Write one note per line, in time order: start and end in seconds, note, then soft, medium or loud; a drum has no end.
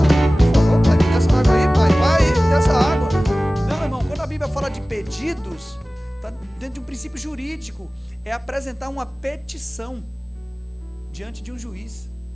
0.00 0.33 D2 loud
0.00 0.35 A2 medium
0.00 0.38 A3 medium
0.00 0.38 D4 medium
0.00 0.38 F#4 medium
0.00 0.39 A4 medium
0.00 snare soft
0.09 0.24 D4 medium
0.09 0.24 F#4 medium
0.09 0.25 A4 medium
0.09 snare loud
0.09 closed hi-hat medium
0.09 tambourine medium
0.39 0.52 A1 medium
0.39 0.52 E2 medium
0.39 kick medium
0.39 snare soft
0.39 closed hi-hat medium
0.39 tambourine medium
0.54 0.80 A1 medium
0.54 1.26 A2 medium
0.54 0.78 A3 medium
0.54 0.79 C#4 medium
0.54 0.79 E4 medium
0.54 0.79 A4 medium
0.54 kick medium
0.54 closed hi-hat medium
0.54 tambourine medium
0.84 0.98 E2 medium
0.84 1.33 A3 medium
0.84 1.33 C#4 medium
0.84 1.34 E4 medium
0.84 1.34 A4 medium
0.84 closed hi-hat medium
0.84 tambourine medium
1.00 1.24 F#2 medium
1.00 1.14 C#4 medium
1.00 1.15 E4 medium
1.00 1.15 A4 loud
1.00 snare loud
1.00 closed hi-hat medium
1.00 tambourine medium
1.29 1.42 F#2 medium
1.29 1.43 A2 medium
1.29 kick medium
1.29 closed hi-hat medium
1.29 tambourine medium
1.44 1.68 D2 medium
1.44 1.70 D2 loud
1.44 2.16 D3 medium
1.44 2.19 A3 medium
1.44 2.19 D4 medium
1.44 2.19 F#4 medium
1.44 1.78 F#4 medium
1.44 2.19 A4 medium
1.44 kick loud
1.44 closed hi-hat medium
1.44 tambourine loud
1.75 2.13 E2 medium
1.75 1.90 A4 medium
1.75 closed hi-hat medium
1.75 tambourine medium
1.89 2.04 D4 medium
1.89 2.05 F#4 medium
1.89 2.05 A4 loud
1.89 2.23 C#5 loud
1.89 snare loud
1.89 closed hi-hat medium
1.89 tambourine medium
2.19 2.33 D2 medium
2.19 2.32 E2 medium
2.19 2.38 B4 loud
2.19 kick medium
2.19 snare soft
2.19 closed hi-hat medium
2.19 tambourine medium
2.35 2.60 E2 medium
2.35 3.11 A4 loud
2.35 closed hi-hat medium
2.35 tambourine loud
2.65 3.04 D2 medium
2.65 3.14 A3 medium
2.65 3.14 D4 medium
2.65 3.14 F#4 medium
2.65 3.14 B4 medium
2.65 kick medium
2.65 closed hi-hat medium
2.65 tambourine medium
2.80 3.04 F#2 medium
2.80 2.95 D4 medium
2.80 2.95 F#4 medium
2.80 2.96 A4 loud
2.80 snare loud
2.80 closed hi-hat medium
2.80 tambourine medium
3.10 3.23 F#1 medium
3.10 3.23 A2 medium
3.10 3.19 F#4 medium
3.10 closed hi-hat medium
3.10 tambourine soft
3.25 3.51 G1 loud
3.25 3.50 G2 medium
3.25 3.97 G2 medium
3.25 4.00 A3 medium
3.25 4.00 D4 medium
3.25 4.00 G4 medium
3.25 3.69 G4 medium
3.25 3.34 G#4 medium
3.25 kick loud
3.25 closed hi-hat medium
3.25 tambourine loud
3.33 4.03 A4 medium
3.55 3.94 A1 medium
3.55 closed hi-hat medium
3.55 tambourine medium
3.70 3.85 D4 medium
3.70 3.86 G4 medium
3.70 3.86 A4 medium
3.70 snare medium
3.70 closed hi-hat medium
3.70 tambourine loud
4.00 4.13 F#1 medium
4.00 4.13 F#2 medium
4.00 kick medium
4.00 closed hi-hat medium
4.00 tambourine soft
4.15 4.41 G1 medium
4.15 kick medium
4.15 closed hi-hat medium
4.15 tambourine medium
4.45 4.59 D2 medium
4.45 4.61 F#4 medium
4.45 4.61 D5 medium
4.45 closed hi-hat medium
4.45 tambourine medium
4.61 4.86 G1 medium
4.61 4.85 G2 medium
4.61 4.76 D4 medium
4.61 4.90 D4 medium
4.61 4.76 G4 medium
4.61 4.77 A4 medium
4.61 4.90 B4 medium
4.61 snare loud
4.61 closed hi-hat medium
4.61 tambourine medium
4.91 5.04 G#1 medium
4.91 5.04 A2 medium
4.91 5.05 C#4 medium
4.91 5.06 A4 medium
4.91 kick medium
4.91 closed hi-hat medium
4.91 tambourine medium
5.05 5.32 A1 loud
5.05 5.30 A2 medium
5.05 5.78 A2 medium
5.05 5.80 C#4 medium
5.05 5.81 E4 medium
5.05 5.81 G4 medium
5.05 5.81 A4 medium
5.05 kick loud
5.05 closed hi-hat medium
5.05 tambourine medium
5.11 5.40 F#4 medium
5.35 5.74 B1 medium
5.35 5.56 A4 medium
5.35 closed hi-hat medium
5.35 tambourine medium
5.51 5.66 C#4 medium
5.51 5.67 G4 medium
5.51 5.67 A4 medium
5.51 5.83 C#5 medium
5.51 snare medium
5.51 closed hi-hat medium
5.51 tambourine medium
5.81 5.94 A1 medium
5.81 5.93 E2 medium
5.81 6.37 B4 loud
5.81 kick medium
5.81 closed hi-hat medium
5.81 tambourine medium
5.96 6.22 B1 medium
5.96 closed hi-hat medium
5.96 tambourine medium
6.26 6.65 A1 medium
6.26 6.75 C#4 medium
6.26 6.75 E4 medium
6.26 6.76 G4 medium
6.26 6.76 B4 medium
6.26 kick medium
6.26 closed hi-hat medium
6.26 tambourine soft
6.35 6.72 A4 medium
6.42 6.66 F#2 medium
6.42 6.56 C#4 medium
6.42 6.57 G4 medium
6.42 6.57 A4 medium
6.42 snare loud
6.42 closed hi-hat medium
6.42 tambourine medium
6.71 6.84 C#2 medium
6.71 6.84 G2 medium
6.71 8.50 D5 loud
6.71 closed hi-hat medium
6.71 tambourine soft
6.87 7.13 D2 loud
6.87 7.12 D2 medium
6.87 7.58 D3 medium
6.87 7.61 A3 medium
6.87 7.61 D4 medium
6.87 7.61 F#4 medium
6.87 7.62 A4 medium
6.87 kick loud
6.87 closed hi-hat medium
6.87 tambourine loud
7.16 7.55 F#2 loud
7.16 closed hi-hat medium
7.16 tambourine medium
7.25 snare soft
7.32 7.47 D4 medium
7.32 7.47 F#4 medium
7.32 7.48 A4 loud
7.32 snare loud
7.32 closed hi-hat medium
7.32 tambourine medium
7.62 7.75 D2 medium
7.62 7.75 E2 medium
7.62 kick medium
7.62 closed hi-hat medium
7.62 tambourine medium
7.78 kick medium
7.78 closed hi-hat medium
7.78 tambourine medium
7.92 8.05 D3 medium
8.07 8.14 D2 medium
8.07 8.56 A3 medium
8.07 8.56 D4 medium
8.07 8.57 F#4 medium
8.07 8.12 G#4 medium
8.07 closed hi-hat medium
8.07 tambourine medium
8.14 8.22 E2 medium
8.14 8.59 A4 medium
8.23 8.47 F#2 medium
8.23 8.38 D4 medium
8.23 8.38 F#4 medium
8.23 8.38 A4 medium
8.23 tambourine medium
8.38 8.51 D2 medium
8.53 8.66 A2 medium
8.53 snare medium
8.53 tambourine soft
8.60 8.67 C#2 medium
8.60 snare medium